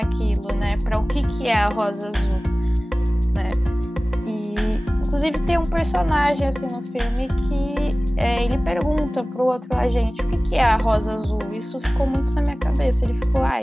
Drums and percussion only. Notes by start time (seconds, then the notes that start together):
0.02 kick, shaker
0.19 shaker
0.33 shaker
0.49 cross-stick, shaker
0.63 kick, shaker
0.80 shaker
0.93 kick, shaker
1.10 cross-stick, shaker
1.23 kick, shaker
1.40 shaker
1.53 kick, shaker
1.71 cross-stick, shaker
1.84 shaker
2.00 shaker
2.14 clap, shaker
2.31 shaker
2.45 kick, shaker
2.62 shaker
2.75 shaker
2.92 cross-stick, shaker
3.05 shaker
3.22 shaker
3.35 kick, shaker
3.52 cross-stick, shaker
3.66 kick, shaker
3.83 shaker
3.96 kick, cross-stick, shaker
4.13 cross-stick, shaker
4.26 shaker
4.43 shaker
4.56 clap, shaker
4.73 shaker
4.87 kick, shaker
5.04 shaker
5.18 shaker
5.34 cross-stick, shaker
5.48 kick, shaker
5.64 shaker
5.78 kick, shaker
5.95 cross-stick, shaker
6.08 kick, shaker
6.25 shaker
6.38 kick, shaker
6.56 cross-stick, shaker
6.69 shaker
6.85 shaker
6.99 clap, shaker
7.16 shaker
7.30 kick, shaker
7.47 shaker
7.60 shaker
7.77 cross-stick, shaker
7.90 shaker
8.07 shaker
8.20 kick, shaker
8.37 cross-stick, shaker
8.51 kick, shaker
8.68 shaker
8.81 kick, cross-stick, shaker
8.98 cross-stick, shaker
9.72 kick, shaker
9.89 shaker
10.03 shaker
10.19 cross-stick, shaker
10.33 kick, shaker
10.49 shaker
10.63 kick, shaker
10.80 cross-stick, shaker
10.93 kick, shaker
11.10 shaker
11.23 kick, shaker
11.41 cross-stick, shaker
11.54 shaker
11.70 shaker
11.84 clap, shaker
12.00 shaker
12.15 kick, shaker
12.31 shaker
12.45 shaker
12.62 cross-stick, shaker
12.75 shaker
12.92 shaker
13.05 kick, shaker
13.22 cross-stick, shaker
13.36 kick, shaker